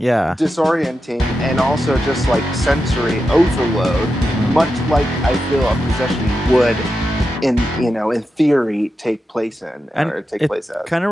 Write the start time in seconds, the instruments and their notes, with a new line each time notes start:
0.45 snare
0.64 snare
0.83 snare
1.20 picked electric bass E1, distorted electric guitar E2 B2, kick, open hi-hat
1.30 picked electric bass E1, distorted electric guitar E2 B2
1.39 picked electric bass E1, distorted electric guitar E2 B2, open hi-hat
1.49 picked electric bass E1, distorted electric guitar E2 B2
1.58 picked electric bass G1, distorted electric guitar G2 D3, snare, open hi-hat
1.67 picked electric bass E1, distorted electric guitar E2 B2
1.77 picked electric bass E1, distorted electric guitar E2 B2, open hi-hat
1.87 picked electric bass E1, distorted electric guitar E2 B2
1.95 picked electric bass E1, distorted electric guitar E2 B2 E3, kick, open hi-hat
2.14 picked electric bass E1, distorted electric guitar E2 B2, open hi-hat
2.24 picked electric bass F#1, distorted electric guitar F#2 C#3 F#3, kick
2.33 snare, open hi-hat
2.53 picked electric bass E1, distorted electric guitar E2 B2, open hi-hat
2.61 picked electric bass C2, distorted electric guitar C3 G3, kick
2.71 picked electric bass E1, distorted electric guitar E2 B2, kick, open hi-hat
2.80 picked electric bass E1, distorted electric guitar E2 B2
2.90 picked electric bass A1, distorted electric guitar A2 E3 A3, kick, open hi-hat
3.08 picked electric bass E1, distorted electric guitar E2 B2, snare, open hi-hat
3.18 picked electric bass E1, distorted electric guitar E2 B2
3.28 picked electric bass E1, distorted electric guitar E2 B2 E3, kick, open hi-hat
3.47 picked electric bass E1, distorted electric guitar E2 B2, kick, open hi-hat
3.57 picked electric bass G1, distorted electric guitar G2 D3
3.66 picked electric bass E1, distorted electric guitar E2 B2, open hi-hat
3.84 picked electric bass E1, distorted electric guitar E2 B2, snare, open hi-hat
3.94 picked electric bass E1, distorted electric guitar E2 B2, kick
4.03 picked electric bass E1, distorted electric guitar E2 B2, open hi-hat
4.14 picked electric bass E1, distorted electric guitar E2 B2
4.22 picked electric bass E1, distorted electric guitar E2 B2, kick, crash
4.32 picked electric bass E1, distorted electric guitar E2 B2
4.40 picked electric bass E1, distorted electric guitar E2 B2, open hi-hat
4.51 picked electric bass E1, distorted electric guitar E2 B2
4.59 picked electric bass G1, distorted electric guitar G2 D3, snare, open hi-hat
4.69 picked electric bass E1, distorted electric guitar E2 B2
4.78 picked electric bass E1, distorted electric guitar E2 B2, open hi-hat
4.88 picked electric bass E1, distorted electric guitar E2 B2
4.96 picked electric bass E1, distorted electric guitar E2 B2 E3, kick, open hi-hat
5.15 picked electric bass E1, distorted electric guitar E2 B2, open hi-hat
5.24 picked electric bass F#1, distorted electric guitar F#2 C#3 F#3, kick
5.33 snare, open hi-hat
5.52 picked electric bass E1, distorted electric guitar E2 B2, open hi-hat
5.62 picked electric bass C2, distorted electric guitar C3 G3, kick
5.71 picked electric bass E1, distorted electric guitar E2 B2, kick, open hi-hat
5.80 picked electric bass E1, distorted electric guitar E2 B2
5.90 picked electric bass A1, distorted electric guitar A2 E3 A3, kick, open hi-hat
6.08 picked electric bass E1, distorted electric guitar E2 B2, snare, open hi-hat
6.18 picked electric bass E1, distorted electric guitar E2 B2
6.27 picked electric bass G1, distorted electric guitar G2 D3 G3, kick, open hi-hat
6.46 picked electric bass A1, distorted electric guitar A2 E3 A3, kick, open hi-hat
6.65 open hi-hat
6.75 picked electric bass E1, distorted electric guitar E2 B2
6.83 picked electric bass A1, distorted electric guitar A2 E3 A3, snare
7.02 floor tom
7.20 picked electric bass E1, distorted electric guitar E2 B2 E3, kick, snare
7.57 picked electric bass E1, distorted electric guitar E2 B2 E3, kick, crash